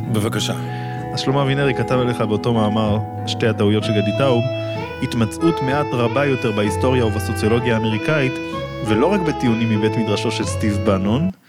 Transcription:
Already playing: E3 B3
0.03 B1 E2
0.35 G#4
0.66 B3
0.97 D2 E3
1.29 G#3
1.61 G#4
1.91 E2
2.23 G#4
2.54 B3
2.85 E2 G#2
3.18 F#2
3.52 G#2
3.81 A2 E5
4.15 E4
4.45 C#4
4.75 E2 E3 B4
5.40 E4 A4
5.71 G#2
6.03 E4 B4
6.36 C#4
6.65 F#2 E3 A4
6.98 A3 G4
7.30 E4
7.59 E2 A2 A4
7.91 E4 B4
8.23 C#4
8.53 C#2 E3 C#5
8.85 A3 A4
9.17 E4
9.27 G#4
9.47 A1 A2 B4
9.77 E4 A4
10.10 C#4
10.40 F#1 E3 C#5
10.74 A3
11.06 E4

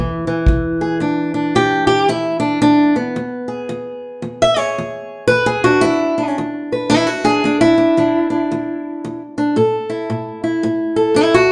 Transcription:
Already playing: E2 E3 E4
0.27 E3
0.46 E2, kick
0.81 G#4
1.00 E2 D4
1.34 D4
1.55 E2 G4
1.87 G4
2.09 E2 E4
2.40 D4
2.62 E2 D4
2.96 B3
3.16 E2
3.48 G#4
3.69 E2
4.22 E2
4.42 E5
4.57 G#4 C#5
4.78 E2
5.28 E2 B4
5.46 G#4
5.64 D4 F#4
5.81 E2 E4
6.18 D4
6.38 E2
6.72 B4
6.90 E2 E4
7.07 F#4
7.24 D4 G#4
7.44 E2 D4
7.61 E4
7.78 D4
7.97 E2 D4
8.30 D4
8.51 E2
9.04 E2
9.38 D4
9.56 A2 A4
9.90 E4
10.10 A2
10.44 E4
10.63 A2
10.96 A4
11.14 A2 E4
11.34 F#4

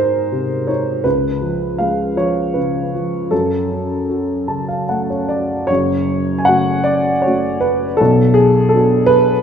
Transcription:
Already playing: G#2 D#4 F#4 G#4 A#4 C5
0.32 C3
0.67 D#4 C#5
1.04 C#2 B4
1.41 F3
1.78 G#3 F5
2.16 F3 C#5
2.54 C#3 B4
2.95 F3
3.31 F#2 A4
3.71 C#4
4.09 F#4
4.48 C#3 A5
4.68 F5
4.89 A3 F#5
5.10 C#5
5.29 D5
5.67 F#1 F#2 C#5
6.38 G#5
6.45 C#3 A3 F#4 F#5
6.84 D5
7.22 A3 C#4 C#5
7.26 F#4
7.61 B4
7.97 B1 A4
8.01 B2
8.34 G#4
8.69 A4
8.74 B3 D4 F#4
9.06 B4

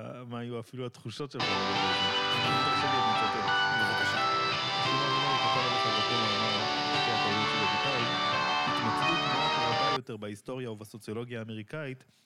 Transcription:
1.40 G2 D3 G3 B3 D4 G4 A4 B4 A5 D6
1.73 G3 B3 D4 G4 B4
1.92 G3 B3 D4 G4
2.09 G2 D3 G3 B3 D4 G4
2.44 G3 B3 D4 G4 E5
2.61 G3 B3 D4 G4
2.80 D5
2.95 G3 B3 D4 G4
3.12 G3 B3 D4 G4
3.16 E5
3.29 G3 B3 D4 G4
3.45 G2 D3 G3 B3 D4 G4 F#5
3.99 G3 B3 D4 G4
4.15 C3 E3 G3 E4 G4 E5 C6
4.50 E3 G3 E4 G4 D5
4.68 G3 E4 G4
4.85 C3 E3 G3 E4 G4 C5
5.21 E3 G3 E4 G4
5.38 G3 E4 G4
5.55 D5
5.72 G3 E4 G4
5.90 E3 G3 E4 G4
6.07 G3 E4 G4
6.24 C3 E3 G3 E4 G4
6.58 D3 F#3 A3 D4 F#4 A4 F#5 D6
6.75 A3 D4 F#4
6.93 D3 F#3 A3 D4 F#4 G4
7.27 F#3 A3 D4 F#4 A4
7.45 A3 D4 F#4
7.62 D3 F#3 A3 D4 F#4
7.96 F#3 A3 D4 F#4 D5
8.14 A3 D4 F#4
8.33 C5
8.49 A3 D4 F#4
8.66 F#3 A3 D4 F#4 D5
8.84 A3 D4 F#4
8.99 D3 F#3 A3 D4 F#4 D#5
9.33 D#3 G3 A#3 D#4 G4 A#4 A#5 C6
9.37 G4
9.53 A#3 D#4 G4
9.70 D#3 G3 A#3 D#4 G4 D5

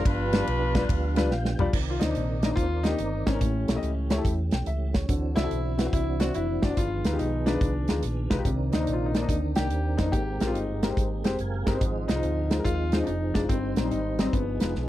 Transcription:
0.05 G1 G2 F3 B3 D4 F4 B4, kick, ride
0.12 G4
0.32 G3 D4 F4 B4, snare, ride
0.48 B1, ride
0.75 G3 D4 F4 B4 B5, kick, snare, ride
0.83 G5
0.89 D2 F5, kick, ride
1.16 G3 D4 F4 B4, snare, ride
1.26 F5
1.31 A#1 F5 G5, snare
1.45 snare
1.59 B1 G3 D4 F4 D5 B5, floor tom
1.73 C2 C3 D#3 C4 A#4 D5, kick, crash
1.90 F4
2.00 D2 A#3 D4 D#4 C5, snare, closed hi-hat
2.08 A#3 D4 D#4 C5
2.15 A#1, closed hi-hat
2.43 A#3 D4 D#4 D#5, snare, closed hi-hat
2.50 A#3 D4 D#4 C5
2.56 D#2 F4, kick, closed hi-hat
2.83 A#3 D4 D#4 G4, snare, closed hi-hat
2.99 G1, closed hi-hat
3.26 G#1 A#3 C#4 D4 D#4 C5, kick, snare, closed hi-hat
3.34 A#3 D4 D#4 A#4
3.41 A1 A2 E3 A3 C4 G4, kick, closed hi-hat
3.47 C#4
3.68 B1 A3 E4 G4 C#5, snare, closed hi-hat
3.75 A3 E4 G4 D#5
3.82 C#2, closed hi-hat
4.10 A3 E4 G4 C#5, snare, closed hi-hat
4.17 A3 E4 G4 A4
4.25 E2, kick, closed hi-hat
4.51 B1 G5, snare, closed hi-hat
4.66 C#2 E5, closed hi-hat
4.94 C#5, kick, snare, closed hi-hat
5.08 D2 D3 E3 C4 D4 F#4, kick, closed hi-hat
5.35 C2 C4 E4 F#4 D5, snare, closed hi-hat
5.42 C4 E4 F#4 A4
5.51 B1, closed hi-hat
5.78 C4 E4 F#4 B4, snare, closed hi-hat
5.85 C4 E4 F#4 C5
5.93 C2 E4, kick, closed hi-hat
6.20 C4 E4 F#4 D5, snare, closed hi-hat
6.34 F1 E4, closed hi-hat
6.62 F#1 C4 D4 E4 F#4 D5, kick, snare, closed hi-hat
6.69 C4 E4 F#4 D5
6.77 G1 G2 D#3 F3 B3 F4 G#4, kick, closed hi-hat
7.04 D2 G#3 D#4 F4 B4, snare, closed hi-hat
7.12 G#3 D#4 F4 G4
7.19 B1 D#4, closed hi-hat
7.46 G#3 D4 D#4 F4 B4, snare, closed hi-hat
7.54 G#3 D#4 F4 B4
7.61 C2, kick, closed hi-hat
7.88 D2 G#3 D#4 F4 G#4, snare, closed hi-hat
8.03 A#1, closed hi-hat
8.30 B1 G#3 D#4 F4 B4, kick, snare, closed hi-hat
8.37 G#3 D#4 F4 G4
8.45 C2 C3 D#3 A#3 C4 D4 A#4, kick, closed hi-hat
8.72 D2 A#3 D4 D#4 C5, snare, closed hi-hat
8.79 A#3 D4 D#4 C5
8.87 A#1, closed hi-hat
8.93 F4
9.06 D#4
9.14 A#3 D4 D#4 C5, snare, closed hi-hat
9.21 A#3 D4 D#4 D#5
9.29 D2 D#4, kick, closed hi-hat
9.55 C2 A#3 D4 D#4 G4, snare, closed hi-hat
9.70 D#2, closed hi-hat
9.97 F2 A#3 D4 D#4 C5, kick, snare, closed hi-hat
10.05 A#3 D4 D#4 C5
10.12 G#1 G#2 G#3 A#3 G4 A#4, kick, closed hi-hat
10.18 C4
10.40 A#1 G#3 C4 G4 A#4, snare, closed hi-hat
10.47 G#3 C4 F4 G4 C5
10.54 G1 D#4, closed hi-hat
10.82 G#3 C4 G4 A#4, snare, closed hi-hat
10.89 G#3 C4 G4 C5
10.97 G#1, kick, closed hi-hat
11.24 F1 G#3 C4 G4 C5, snare, closed hi-hat
11.39 F#1 F5 G#5, closed hi-hat
11.66 G1 G#3 C4 G4 A#4 C5 D#5, kick, snare, closed hi-hat
11.73 G#3 C4 G4 C5
11.81 G#1 G#2 F3 G#3 C4 D#4 G#4, kick, closed hi-hat
12.08 C2 G#3 D#4 F4 C5, snare, closed hi-hat
12.15 G#3 D#4 F4 C5
12.23 D2, closed hi-hat
12.50 G#3 D#4 F4 C5, snare, closed hi-hat
12.58 G#3 D#4 F4 A#4
12.64 D#2 F4, kick, closed hi-hat
12.92 G#3 D#4 F4 C5, snare, closed hi-hat
13.03 D4 D#4, closed hi-hat
13.08 F1
13.34 F#1 G#3 D4 D#4 F4 G#4, kick, snare, closed hi-hat
13.42 G#3 D#4 F4 C5
13.49 G1 G2 D#3 G3 C4 D#4 A#4, kick, closed hi-hat
13.55 C5
13.76 A#1 G3 C4 D#4 C5, snare, closed hi-hat
13.84 G3 C4 D#4 C5
13.91 G#1 D#4, closed hi-hat
14.19 G3 C4 D#4 D#5, snare, closed hi-hat
14.25 G3 C4 D#4 C5
14.33 G1 G2 F3 G#3 B3 D#4 G#4, kick, closed hi-hat
14.60 F1 G#3 D#4 F4 B4, snare, closed hi-hat
14.75 B1, snare

